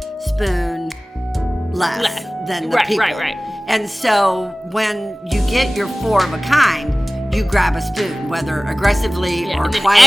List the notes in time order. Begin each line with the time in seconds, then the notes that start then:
Already playing: D#3 F#3 A3 B3 D#4 D#5, swell
0.02 closed hi-hat
0.26 kick
0.41 G5
0.46 F#5, kick, closed hi-hat
0.90 B1 F#5, finger snap, closed hi-hat
1.15 B1
1.33 E2 D3 F#3 G#3 B3 E4, kick, closed hi-hat
1.79 E5
2.23 F#5
2.67 G#5
4.00 E5
4.88 E5
5.31 A1 G3 A3 B3 C4 E4 F#5, kick, closed hi-hat, crash, downlifter
5.76 G5, closed hi-hat
6.00 B1
6.20 clap, closed hi-hat
6.63 C2 E5, closed hi-hat
6.88 C2, kick
7.08 closed hi-hat
7.32 kick, cross-stick
7.46 F5
7.52 A1 F#5, kick, closed hi-hat
7.96 C3 G3 A3 B3 E4 G5, clap, closed hi-hat
8.34 B5
8.40 C#2 A5, closed hi-hat
8.83 D2 D3 F#3 A3 C4 E4 A5, kick, closed hi-hat
9.29 D2, closed hi-hat
9.53 D2
9.72 clap, closed hi-hat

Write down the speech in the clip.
spoon less Less. than the Right, people. right, right. And so when you get your four of a kind, you grab a spoon, whether aggressively yeah, or and then quietly.